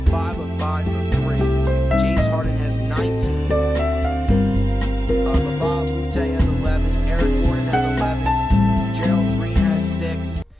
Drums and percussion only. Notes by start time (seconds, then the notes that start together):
0.06 kick, closed hi-hat, shaker
0.33 closed hi-hat, shaker
0.59 cross-stick, closed hi-hat, shaker
0.85 kick, closed hi-hat, shaker
1.11 kick, cross-stick, closed hi-hat, shaker
1.38 closed hi-hat, shaker
1.64 closed hi-hat, shaker
1.90 kick, closed hi-hat, shaker
2.17 kick, cross-stick, closed hi-hat, shaker
2.43 closed hi-hat, shaker
2.70 closed hi-hat, shaker
2.96 kick, cross-stick, closed hi-hat, shaker
3.23 kick, closed hi-hat, shaker
3.49 closed hi-hat, shaker
3.75 cross-stick, closed hi-hat, shaker
4.02 kick, closed hi-hat, shaker
4.28 kick, closed hi-hat, shaker
4.55 closed hi-hat, shaker
4.81 cross-stick, closed hi-hat, shaker
5.08 kick, closed hi-hat, shaker
5.34 kick, cross-stick, closed hi-hat, shaker
5.60 closed hi-hat, shaker
5.87 closed hi-hat, shaker
6.13 kick, closed hi-hat, shaker
6.39 kick, cross-stick, closed hi-hat, shaker
6.65 closed hi-hat, shaker
6.92 closed hi-hat, shaker
7.19 kick, cross-stick, closed hi-hat, shaker
7.44 kick, closed hi-hat, shaker
7.71 closed hi-hat, shaker
7.97 cross-stick, closed hi-hat, shaker
8.24 kick, closed hi-hat, shaker
8.50 kick, closed hi-hat, shaker
8.76 closed hi-hat, shaker
9.03 cross-stick, closed hi-hat, shaker
9.29 kick, closed hi-hat, shaker
9.56 kick, cross-stick, closed hi-hat, shaker
9.82 closed hi-hat, shaker
10.09 closed hi-hat, shaker
10.36 kick, closed hi-hat, shaker